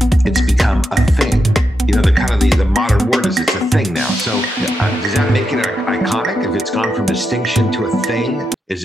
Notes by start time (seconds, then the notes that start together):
0.01 A1 B3, closed hi-hat
0.12 B3, kick, closed hi-hat
0.25 B1, high conga
0.36 B1 B3, closed hi-hat, high woodblock
0.49 B1, closed hi-hat
0.60 B3, kick, snare, closed hi-hat
0.73 A1 B3
0.84 closed hi-hat
0.97 B1 B3, closed hi-hat, mid tom, high woodblock
1.08 B1, kick, closed hi-hat
1.21 B3, snare
1.32 F#1 B3, closed hi-hat, mid tom
1.45 closed hi-hat, mid tom
1.56 B3, kick, snare, closed hi-hat, high woodblock
1.69 B1
1.80 B3, closed hi-hat
1.93 A1 B3, closed hi-hat
2.04 kick, closed hi-hat
2.17 B1 B3, high conga, high woodblock
2.28 B1, closed hi-hat
2.41 B1 B3, closed hi-hat
2.52 B3, kick, snare, closed hi-hat
2.65 A1
2.76 B3, closed hi-hat, high woodblock
2.89 B1, closed hi-hat, mid tom
3.00 B3, closed hi-hat
3.13 B3, snare
3.24 closed hi-hat, high conga
3.37 B3, closed hi-hat, high woodblock
3.48 snare, closed hi-hat
3.61 B3
3.72 B3, closed hi-hat, mid tom
3.85 closed hi-hat
3.96 B3 E4 B4, crash, downlifter
4.06 B1 B3 A4, high conga
4.12 D5
4.20 B1, closed hi-hat
4.33 B1 B3
4.44 high woodblock
4.57 A1 B3
4.68 B3, closed hi-hat
4.73 F#5
4.81 B1, mid tom
4.92 B1 B3
5.05 high woodblock
5.16 F#1 B3, closed hi-hat, mid tom
5.29 B3, mid tom
5.53 B1 B3
5.64 closed hi-hat, high woodblock
5.77 A1 B3
5.88 B3
6.01 B1, high conga
6.12 B1 B3, closed hi-hat
6.25 B1, high woodblock
6.36 B3
6.49 A1 B3
6.60 closed hi-hat
6.73 B1 B3
6.84 B1, high woodblock
6.97 B3
7.08 F#1 B3, closed hi-hat, high conga
7.32 B3
7.45 B1, high woodblock
7.56 B3, closed hi-hat, mid tom
7.69 A1 B3
7.93 B1 B3, high conga
8.04 B1, closed hi-hat, high woodblock
8.17 B1 B3
8.28 B3
8.41 A1
8.47 E5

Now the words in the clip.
it's become a thing you know the kind of the, the modern word is it's a thing now so yeah. uh, does that make it iconic if it's gone from distinction to a thing is